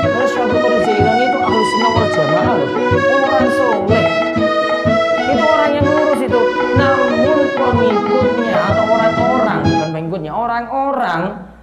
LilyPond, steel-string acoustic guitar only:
\new Staff \with { instrumentName = "Steel-string acoustic guitar" } { \time 12/8 \key e \major \tempo 4. = 125 <b dis' fis' b'>16 <dis' fis' b'>8 <dis' fis' b'>16 <b dis' fis' b'>8 <b dis' fis' b'>16 <fis' b'>8 <dis' fis' b'>16 <b dis' fis' b'>8 <b dis' fis' b'>16 <dis' fis' b'>8 <dis' fis' b'>16 <b dis' fis' b'>8 <b dis' fis' b'>16 <dis' fis' b'>8 <dis' fis' b'>16 <b dis' fis' b'>8 | <b dis' fis' cis''>16 <dis' fis' cis''>8 <dis' fis' cis''>16 <b dis' fis' cis''>8 <b dis' fis' cis''>16 <dis' fis' cis''>8 <dis' fis' cis''>16 <b dis' fis' cis''>8 <b dis' fis' cis''>16 <dis' fis' cis''>8 <dis' fis' cis''>16 <b dis' fis' cis''>8 <b dis' fis' cis''>16 <dis' fis'>8 <dis' fis' cis''>16 <b dis' fis' cis''>8 | <a b e' a' b'>16 <e' a'>8 <e' a' b'>16 <b e' a' b'>8 <a b e' a' b'>16 <e' a' b'>8 <e' a' b'>16 <b e' a' b'>8 <a b e' a' b'>16 <e' a' b'>8 <e' a' b'>16 <b e' a' b'>8 <a b e' a' b'>16 <e' a' b'>8 <e' a' b'>16 <b e' a' b'>8 | <b dis' fis' cis''>16 <dis' fis' cis''>8 <dis' fis' cis''>16 <b dis' fis' cis''>8 <b dis' fis' cis''>16 <dis' fis' cis''>8 <dis' fis' cis''>16 <b dis' fis' cis''>8 <b dis' fis' cis''>16 <dis' cis''>8 <dis' fis' cis''>16 <b dis' fis' cis''>8 <b dis' fis' cis''>16 <dis' fis' cis''>8 <dis' fis' cis''>16 <b dis' fis' cis''>8 |
<e gis b e'>16 <gis b e'>8 <gis b e'>16 <e gis b e'>8 <e gis b e'>16 <gis b e'>8 <gis b e'>16 <e gis b e'>8 <e gis b e'>16 <gis b e'>8 <gis b e'>16 <e gis b e'>8 <e gis b e'>16 <gis b e'>8 <gis b e'>16 <e gis b e'>8 | <e gis b e'>8 r1 r4. | }